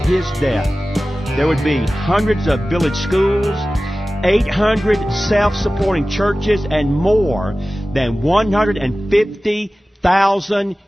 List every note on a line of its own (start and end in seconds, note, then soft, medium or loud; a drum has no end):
0.00 1.25 G2 loud
0.00 0.16 G4 medium
0.04 1.23 G1 medium
0.04 kick medium
0.04 closed hi-hat medium
0.21 0.50 F4 medium
0.35 closed hi-hat medium
0.51 0.95 D4 medium
0.64 kick medium
0.64 closed hi-hat medium
0.95 2.15 G3 medium
0.95 2.15 B3 medium
0.95 snare loud
0.95 closed hi-hat medium
1.26 1.55 C2 medium
1.26 1.56 C3 medium
1.26 closed hi-hat medium
1.57 1.85 D2 medium
1.57 1.87 D3 medium
1.57 closed hi-hat soft
1.87 3.07 G1 medium
1.87 3.10 G2 medium
1.87 kick medium
1.87 closed hi-hat medium
2.19 closed hi-hat soft
2.49 kick medium
2.49 closed hi-hat soft
2.80 4.70 A#4 medium
2.80 snare medium
2.80 closed hi-hat medium
3.11 3.41 C2 medium
3.11 3.42 C3 medium
3.11 closed hi-hat soft
3.42 3.73 D2 medium
3.42 3.74 D3 medium
3.42 closed hi-hat soft
3.75 5.04 G1 medium
3.75 5.07 G2 medium
3.75 kick medium
3.75 closed hi-hat medium
4.07 closed hi-hat soft
4.40 kick medium
4.40 closed hi-hat soft
4.75 5.08 G4 medium
4.75 snare soft
4.93 snare soft
5.07 5.40 A#1 medium
5.07 5.42 A#2 medium
5.07 5.43 F4 medium
5.07 high tom medium
5.26 mid tom medium
5.42 5.76 G1 medium
5.42 5.77 G2 medium
5.42 5.77 G4 medium
5.42 mid tom medium
5.61 floor tom medium
5.78 9.14 G1 medium
5.78 9.28 G2 medium
5.78 9.30 D3 medium
5.78 9.32 G3 medium
5.78 snare medium
5.78 floor tom medium